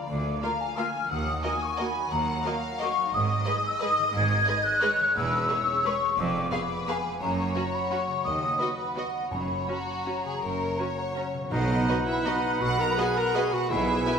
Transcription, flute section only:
0.09 D6
0.43 A#5
0.60 G#5
0.77 F6
1.10 D#6
1.62 C#6
1.79 B5
2.11 A#5
2.80 C#6
3.13 D#6
3.64 E6
3.82 D#6
4.14 G#6
4.65 F#6
5.16 E6
5.85 C#6
6.18 D6
6.52 D6
6.89 G#5
7.22 A#5
7.75 B5
7.91 C#6
8.25 D#6
8.77 B5
8.96 F#5
9.31 B5
9.62 B5
9.69 A#5
11.53 B5
13.70 B5

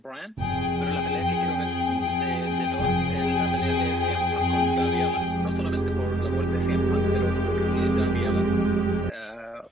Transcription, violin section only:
0.39 G#4 G5
0.79 G#4 G5
1.20 G#4 G5
1.59 G#4 G5
1.99 G#4 G5
2.39 G#4 G5
2.80 G#4 G5
3.18 G#4 G5
3.58 G#4 G5
3.98 G#4 G5
4.38 G#4 G5
4.78 G#4 G5

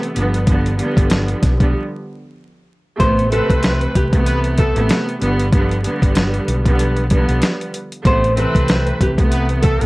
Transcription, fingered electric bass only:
0.16 G1
0.97 G1
1.43 B1
3.00 A1
3.50 C2
3.96 C2
4.76 A1
5.22 G1
6.03 G1
6.48 B1
7.29 B1
8.05 A1
8.55 C2
9.01 C2
9.82 A1

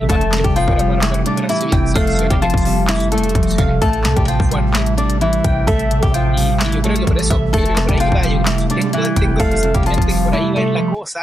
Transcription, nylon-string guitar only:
0.09 A3 A4
0.44 G3 G4
0.56 F3 F4
1.02 E3 E4
1.26 D4 D5
1.49 E3 E4
1.95 A3 A4
2.30 G3 G4
2.42 F3 F4
2.89 E3 E4
3.12 A3 A4
3.82 A3 A4
4.16 G3 G4
4.28 F3 F4
4.75 E3 E4
4.97 D4 D5
5.21 E3 E4
5.67 A3 A4
6.03 G3 G4
6.14 F3 F4
6.60 E3 E4
6.84 A3 A4
7.53 A3 A4
7.88 G3 G4
8.00 F3 F4
8.46 E3 E4
8.70 D4 D5
8.93 E3 E4
9.39 A3 A4
9.74 G3 G4
9.86 F3 F4
10.33 E3 E4
10.56 A3 A4

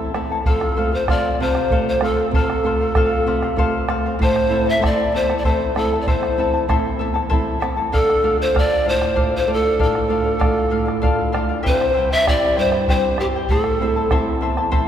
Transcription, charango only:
Already playing: E4 A4 C5 E5 A5
0.14 E4 A4 E5 A5
0.32 E4 A4 A5
0.46 A4 C5 F5
0.76 A4 C5 F5
0.93 C5 F5
1.09 A4 C5 F5
1.40 A4 C5 F5
1.56 C5 F5
1.72 A4 C5 F5
2.03 A4 C5 F5
2.19 C5 F5
2.34 A4 C5 F5
2.65 A4 C5 F5
2.81 C5 F5
2.96 A4 C5 F5
3.27 A4 C5 F5
3.43 C5 F5
3.58 A4 C5 F5
3.89 A4 C5 F5
4.06 C5 F5
4.22 E4 A4 C5 E5 A5
4.52 E4 A4 E5 A5
4.66 E4 A4 A5
4.82 E4 A4 C5 E5 A5
5.14 E4 A4 E5 A5
5.29 E4 A4 A5
5.45 E4 A4 C5 E5 A5
5.76 E4 A4 E5 A5
5.93 E4 A4 A5
6.07 E4 A4 C5 E5 A5
6.39 E4 A4 E5 A5
6.54 E4 A4 A5
6.69 E4 A4 C5 E5 A5
6.99 E4 A4 E5 A5
7.14 E4 A4 A5
7.29 E4 A4 C5 E5 A5
7.60 E4 A4 E5 A5
7.76 E4 A4 A5
7.92 A4 D5 F5
8.23 A4 D5 F5
8.38 D5 F5
8.55 A4 D5 F5
8.86 A4 D5 F5
9.02 D5 F5
9.15 A4 D5 F5
9.47 A4 D5 F5
9.62 D5 F5
9.79 A4 D5 F5
10.09 A4 D5 F5
10.24 D5 F5
10.39 A4 D5 F5
10.70 A4 D5 F5
10.85 D5 F5
11.02 A4 D5 F5
11.32 A4 D5 F5
11.49 D5 F5
11.63 E4 G4 C5 E5 G5
11.94 E4 C5 E5 G5
12.10 E4 C5 G5
12.27 E4 G4 C5 E5 G5
12.55 E4 C5 E5 G5
12.72 E4 C5 G5
12.88 E4 G4 C5 E5 G5
13.19 E4 C5 E5 G5
13.36 E4 C5 G5
13.50 E4 A4 C5 E5 A5
13.82 E4 C5 E5 A5
13.96 E4 C5 A5
14.11 E4 A4 C5 E5 A5
14.41 E4 C5 E5 A5
14.57 E4 C5 A5
14.71 E4 A4 C5 E5 A5

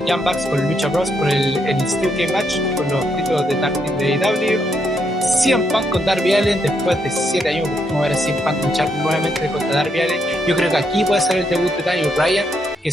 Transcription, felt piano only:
Already playing: G3 C4 E4
0.09 G3
0.33 C4
0.58 G3
0.82 E4
1.07 G3
1.31 C4
1.55 G3
1.80 E4
2.04 F#3
2.29 C4
2.53 F#3
2.77 D4
3.02 F#3
3.26 C4
3.51 F#3
3.75 D4
3.99 F#3
4.24 C4
4.48 F#3
4.72 D4
4.97 F#3
5.21 C4
5.46 F#3
5.70 D4
5.94 G3
6.19 C4
6.43 G3
6.68 E4
6.92 G3
7.16 C4
7.40 G3
7.65 E4
7.89 G3
8.14 C4
8.38 G3
8.63 E4
8.87 G3
9.11 C4
9.36 G3
9.61 E4
9.85 F#3
10.09 C4
10.34 F#3
10.58 D4
10.83 F#3
11.07 C4
11.31 F#3
11.55 D4
11.80 F#3
12.04 C4
12.28 F#3
12.53 D4

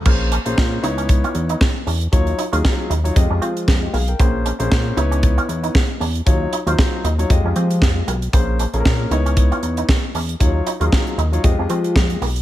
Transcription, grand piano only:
0.05 A#3 C#4 G#4 C5
0.45 A#3 C#4 G#4 C5
0.82 B3 D#4 E4 C#5
2.12 F#3 D#4 F4 C#5
2.52 F#3 D#4 F4 G#4
3.04 F#3 D#4 F4 C#5
3.15 G#3 F4 G4 D#5
3.82 G4 D#5
3.93 G#4 F5
4.08 A#4 G5
4.19 A#3 C#4 G#4 C5
4.59 A#3 C#4 G#4 C5
4.96 B3 D#4 E4 C#5
6.26 F#3 D#4 F4 C#5
6.66 F#3 D#4 F4 C5
7.18 F#3 D#4 F4 C#5
7.30 G#3 F4 G4 D#5
8.33 A#3 C#4 G#4 C5
8.73 A#3 C#4 G#4 A4
8.80 A#4
9.11 B3 D#4 E4 C#5
10.40 F#3 D#4 F4 C#5
10.80 F#3 D#4 F4 G#4
11.32 F#3 D#4 F4 C#5
11.44 G#3 F4 G4 D#5

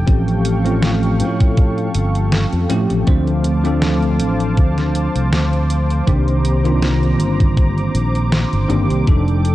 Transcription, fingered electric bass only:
0.07 A1
1.20 A2
1.95 G1
2.53 F2
2.70 A2
2.91 A1
3.07 D2
4.20 A1
4.57 D2
5.15 C2
5.32 D2
6.07 C2
7.20 G1
7.95 A#1
8.53 G1
8.70 G1
8.90 C2
9.07 F1

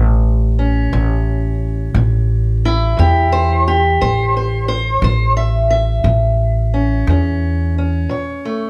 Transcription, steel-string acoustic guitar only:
Already playing: A2 A4
0.59 C#4
0.93 A2
1.96 A2
2.65 E4
2.97 A2 G4
3.32 C5
3.68 G4
4.01 E2 C5
4.37 C5
4.68 C5
5.04 E2 C5
5.37 E5
5.70 E5
6.04 E2
6.74 C#4
7.09 E2 C#4
7.78 C#4
8.09 A2 C#5
8.45 A3

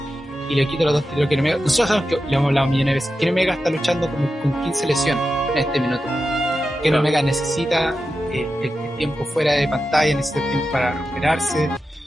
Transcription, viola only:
0.29 C#5
0.88 A#4
1.08 F4
1.47 F#4
1.66 D#4
1.85 F4
2.23 D#4
2.61 C5
3.19 A4
3.37 D#4
3.76 F4
4.15 D#4
4.52 C#4
4.71 G#4
4.91 C#5
5.48 A#4
5.68 F4
6.06 F5
6.63 D#5
6.81 A4
7.20 A#4
7.77 F#4
7.96 F4
8.15 A4
8.34 A4
8.75 A#4
9.55 C#4
9.75 C#4
9.95 C#4
10.15 C#4
10.34 C#4
10.53 C#4
10.72 C#4
10.91 C#4
11.11 C#4
11.31 C#4
11.51 C#4
11.70 C#4

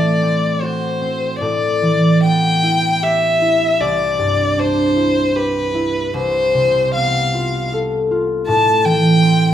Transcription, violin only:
Already playing: D5
0.62 C5
1.40 D5
2.24 G5
3.03 E5
3.81 D5
4.59 C5
5.36 B4
6.14 C5
6.95 F5
8.48 A5
8.85 G5

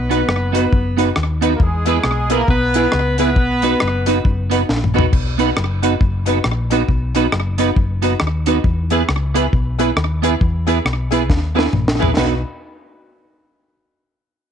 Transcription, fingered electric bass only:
Already playing: B1
0.28 F#1
0.73 F#1
1.17 D#2
1.60 E2
2.04 B1
2.48 B1
2.93 C#2
3.36 B1
3.82 F#1
4.25 F#1
4.69 A#1
5.13 B1
5.57 F#1
6.01 F#1
6.45 A#1
6.88 B1
7.32 F#1
7.76 F#1
8.21 D#2
8.64 E2
9.09 C#2
9.53 B1
9.96 D#2
10.41 E2
10.85 B1
11.30 D#2
11.73 A#1
12.17 B1

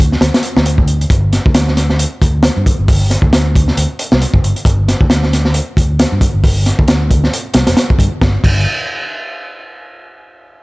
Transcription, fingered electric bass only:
Already playing: D2
0.21 D2
0.56 D2
1.10 G1
1.46 D2
2.22 D2
2.57 G2
2.79 G1
3.22 D2
3.77 D2
4.12 C2
4.34 G1
4.44 G1
4.65 G1
5.01 D2
5.77 D2
6.12 G2
6.34 G1
6.79 D2
7.55 C2
7.67 F1
7.99 G2
8.21 G1
8.44 G1

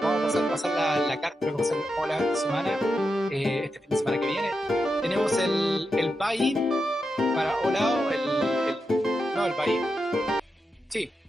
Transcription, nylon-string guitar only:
0.33 D4 F#4 A4
0.95 D4 F#4 A4
1.41 D4 G4 A#4
1.58 D4 G4 A#4
2.19 D4 G4 A#4
2.66 D4 G4 A#4
2.81 D4 G4 A4
3.44 D4 G4 C5
3.91 D4 G4 A4
4.07 D4 G4 A#4
4.69 D4 G4 A#4
5.15 D4 G4 A4
5.31 D4 G4 A#4
5.92 D4 G4 A#4
6.39 C4 E4 G4
6.55 C4 E4 G4
7.18 C4 E4 G4
7.64 C4 E4 G4
7.79 C4 E4 G4
8.42 C4 E4 G4
8.89 C4 F4 A4
9.05 C4 F4 A4
9.66 C4 F4 A4
10.12 D4 G4 A#4
10.28 D4 G4 A#4

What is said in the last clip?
a pasar, pasar la, la carta lo que va a pasar Oleado esta semana, eh, este fin de semana que viene. Tenemos el, el buy-in para Oleado, el, el, no, el buy-in, sí,